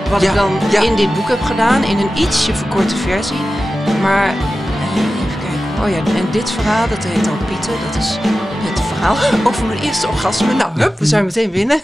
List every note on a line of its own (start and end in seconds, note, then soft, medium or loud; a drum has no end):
0.00 0.33 D5 medium
0.04 0.27 E2 medium
0.04 0.30 A2 medium
0.04 0.30 E3 loud
0.04 kick loud
0.04 open hi-hat medium
0.33 0.57 A2 medium
0.33 0.58 E3 medium
0.33 0.60 G5 medium
0.33 kick medium
0.46 0.67 D3 medium
0.60 0.85 A2 medium
0.60 0.84 F#3 loud
0.60 2.19 A5 loud
0.60 snare loud
0.60 open hi-hat medium
0.87 1.08 G2 medium
0.87 1.12 A2 medium
0.87 1.12 F#3 medium
0.87 kick medium
1.02 snare soft
1.13 1.34 A2 medium
1.13 1.39 A2 medium
1.13 1.39 E3 medium
1.13 open hi-hat medium
1.41 1.66 G2 medium
1.41 1.66 A2 medium
1.41 1.66 E3 medium
1.41 kick medium
1.68 1.93 E2 medium
1.68 1.93 A2 medium
1.68 1.94 F#3 medium
1.68 snare loud
1.68 open hi-hat medium
1.95 2.21 D2 medium
1.95 2.20 A2 medium
1.95 2.20 F#3 medium
2.12 snare soft
2.22 2.44 D2 medium
2.22 2.47 D3 medium
2.22 2.48 A3 medium
2.22 kick loud
2.22 crash loud
2.49 2.74 D3 medium
2.49 2.75 A3 medium
2.49 kick medium
2.63 2.84 C2 medium
2.76 3.01 D3 medium
2.76 3.02 B3 loud
2.76 snare loud
2.76 open hi-hat medium
3.03 3.25 D2 medium
3.03 3.28 D3 medium
3.03 3.29 B3 medium
3.03 kick medium
3.30 3.62 G2 medium
3.30 3.55 D3 medium
3.30 3.56 A3 medium
3.30 3.57 C6 medium
3.30 open hi-hat medium
3.57 3.82 D3 medium
3.57 3.83 A3 medium
3.57 3.73 G5 medium
3.57 kick medium
3.73 4.04 D3 medium
3.73 3.86 D5 medium
3.85 4.10 D3 medium
3.85 4.10 B3 medium
3.85 4.00 G5 loud
3.85 snare loud
3.85 open hi-hat medium
4.01 4.14 D5 medium
4.12 4.24 C2 medium
4.12 4.37 D3 medium
4.12 4.37 B3 medium
4.12 4.27 A4 medium
4.29 4.42 G4 medium
4.29 snare soft
4.40 4.61 A1 medium
4.40 4.64 D3 medium
4.40 4.65 A3 medium
4.40 4.54 A4 medium
4.40 kick loud
4.40 open hi-hat medium
4.54 4.67 G4 loud
4.67 4.92 D3 medium
4.67 4.92 A3 medium
4.67 5.20 F4 loud
4.67 kick medium
4.82 5.02 G2 medium
4.95 5.20 D3 medium
4.95 5.20 B3 medium
4.95 snare loud
4.95 open hi-hat medium
5.22 5.43 C2 medium
5.22 5.47 D3 medium
5.22 5.47 B3 medium
5.22 kick medium
5.37 snare soft
5.49 5.70 D2 medium
5.49 5.74 D3 medium
5.49 5.74 A3 medium
5.49 open hi-hat medium
5.77 6.01 D3 medium
5.77 6.01 A3 medium
5.77 kick medium
5.91 6.11 C2 medium
6.05 6.29 D3 medium
6.05 6.29 B3 medium
6.05 snare loud
6.05 open hi-hat medium
6.31 6.41 B1 loud
6.31 6.55 D3 medium
6.31 6.56 B3 medium
6.48 snare soft
6.59 6.80 A1 medium
6.59 6.83 A2 medium
6.59 6.84 E3 medium
6.59 kick loud
6.59 crash loud
6.86 7.11 A2 medium
6.86 7.11 E3 medium
6.86 kick medium
7.00 7.20 G1 medium
7.14 7.38 A2 medium
7.14 7.38 F#3 loud
7.14 snare loud
7.14 open hi-hat medium
7.41 7.61 A1 loud
7.41 7.65 A2 medium
7.41 7.65 F#3 medium
7.41 kick medium
7.56 snare soft
7.68 7.99 D2 medium
7.68 7.92 A2 medium
7.68 7.92 E3 medium
7.68 7.94 C6 loud
7.68 open hi-hat medium
7.95 8.19 A2 medium
7.95 8.20 E3 medium
7.95 8.09 G5 medium
7.95 kick medium
8.10 8.40 A2 medium
8.10 8.22 D5 medium
8.22 8.46 A2 medium
8.22 8.46 F#3 medium
8.22 8.36 G5 loud
8.22 snare loud
8.22 open hi-hat medium
8.38 8.50 D5 medium
8.50 8.60 G1 medium
8.50 8.74 A2 medium
8.50 8.74 F#3 medium
8.50 8.63 A4 medium
8.65 8.77 G4 loud
8.65 snare soft
8.76 8.97 E2 medium
8.76 9.01 A2 medium
8.76 9.01 E3 loud
8.76 8.90 A4 medium
8.76 kick loud
8.76 open hi-hat medium
8.93 9.03 G4 loud
9.03 9.28 A2 medium
9.03 9.28 E3 medium
9.03 9.56 A4 medium
9.03 kick medium
9.17 9.38 D2 medium
9.30 9.55 A2 medium
9.30 9.55 F#3 loud
9.30 snare loud
9.30 open hi-hat medium
9.57 9.78 G1 medium
9.57 9.82 A2 medium
9.57 9.82 F#3 medium
9.57 kick medium
9.73 snare soft
9.84 10.06 A1 medium
9.84 10.09 A2 medium
9.84 10.09 E3 medium
9.84 10.12 A5 loud
9.84 open hi-hat medium
10.12 10.37 B1 medium
10.12 10.36 A2 medium
10.12 10.37 E3 medium
10.12 10.39 C6 loud
10.12 kick medium
10.38 10.61 A1 medium
10.38 10.61 A2 medium
10.38 10.61 F#3 medium
10.38 10.61 A5 medium
10.38 snare loud
10.38 open hi-hat medium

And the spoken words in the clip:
Wat Ja, ik dan ja. in dit boek heb gedaan. In een ietsje verkorte versie. Maar eh, even kijken hoor. Oh ja, en dit verhaal, dat heet dan Pieter. Dat is het verhaal over mijn eerste orgasme. Nou, hup, we zijn meteen binnen.